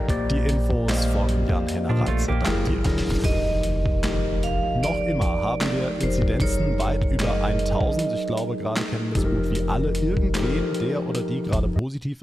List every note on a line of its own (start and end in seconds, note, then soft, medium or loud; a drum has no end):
0.00 0.10 A4 medium
0.00 0.29 A#5 medium
0.09 1.45 A#1 loud
0.09 0.75 A#3 medium
0.09 0.75 G4 medium
0.09 0.75 C5 medium
0.09 0.75 D5 medium
0.09 kick loud
0.09 closed hi-hat medium
0.49 closed hi-hat medium
0.70 kick medium
0.88 2.18 A#3 medium
0.88 2.18 G4 medium
0.88 2.19 C5 medium
0.88 0.96 D#5 medium
0.88 snare medium
0.88 clap medium
0.88 closed hi-hat medium
0.97 2.23 F5 medium
1.29 closed hi-hat soft
1.49 kick medium
1.69 closed hi-hat medium
1.89 2.03 A#2 medium
1.89 2.06 F3 medium
1.89 2.06 D4 medium
2.06 2.24 A#1 medium
2.06 2.28 A3 medium
2.06 2.27 F4 medium
2.06 closed hi-hat soft
2.28 2.43 A#1 medium
2.28 2.66 A#3 medium
2.28 2.65 G4 medium
2.46 2.64 F#1 medium
2.46 2.79 F#3 medium
2.46 2.79 E4 medium
2.46 2.79 G#4 medium
2.46 2.80 A#4 medium
2.46 snare loud
2.46 clap medium
2.46 closed hi-hat medium
2.67 2.82 G#1 medium
2.67 kick medium
2.84 3.03 D#1 medium
2.84 3.18 F#3 medium
2.84 3.18 E4 medium
2.84 3.18 G#4 medium
2.84 3.19 A#4 medium
2.84 kick medium
2.84 closed hi-hat medium
3.08 3.22 E1 medium
3.24 4.60 F1 loud
3.24 3.90 F3 medium
3.24 3.90 D#4 medium
3.24 3.91 G4 medium
3.24 3.32 A4 medium
3.24 4.46 D#5 medium
3.24 kick loud
3.24 closed hi-hat medium
3.32 3.94 A#4 medium
3.63 closed hi-hat medium
3.86 kick medium
4.03 5.33 F3 medium
4.03 5.33 D#4 medium
4.03 5.34 G4 medium
4.03 5.34 A#4 medium
4.03 snare loud
4.03 clap medium
4.03 closed hi-hat medium
4.43 4.84 F5 medium
4.43 closed hi-hat soft
4.83 6.04 D5 medium
4.83 closed hi-hat medium
5.21 kick medium
5.21 closed hi-hat soft
5.61 snare loud
5.61 clap medium
5.61 closed hi-hat medium
6.01 6.34 F1 medium
6.01 6.34 F3 medium
6.01 6.34 D#4 medium
6.01 6.34 G4 soft
6.01 6.35 A#4 medium
6.01 6.42 C5 medium
6.01 closed hi-hat medium
6.22 kick medium
6.40 7.76 F#1 loud
6.40 7.07 F#3 medium
6.40 7.07 D#4 medium
6.40 7.07 G#4 medium
6.40 7.08 A#4 medium
6.40 7.22 C#5 medium
6.40 kick loud
6.40 closed hi-hat medium
6.80 closed hi-hat medium
7.02 kick medium
7.19 8.50 F#3 medium
7.19 8.50 D#4 medium
7.19 8.50 G#4 medium
7.19 8.51 A#4 medium
7.19 8.34 D#5 medium
7.19 snare medium
7.19 clap medium
7.19 closed hi-hat medium
7.59 closed hi-hat soft
7.81 kick medium
7.99 closed hi-hat medium
8.37 closed hi-hat soft
8.77 snare loud
8.77 clap medium
8.77 closed hi-hat medium
9.15 10.62 F1 medium
9.15 10.15 F3 medium
9.15 10.15 D#4 medium
9.15 10.16 G4 medium
9.15 9.24 A4 medium
9.15 kick medium
9.15 closed hi-hat medium
9.24 10.19 A#4 medium
9.55 closed hi-hat medium
9.95 closed hi-hat medium
10.17 kick medium
10.35 11.65 F3 medium
10.35 11.54 D#4 medium
10.35 11.54 G4 medium
10.35 10.43 A4 medium
10.35 snare medium
10.35 clap medium
10.35 closed hi-hat medium
10.44 11.58 A#4 medium
10.74 closed hi-hat soft
11.15 closed hi-hat medium
11.53 11.71 F1 medium
11.53 kick medium
11.53 closed hi-hat medium
11.76 11.79 F2 medium
11.76 11.79 D#5 medium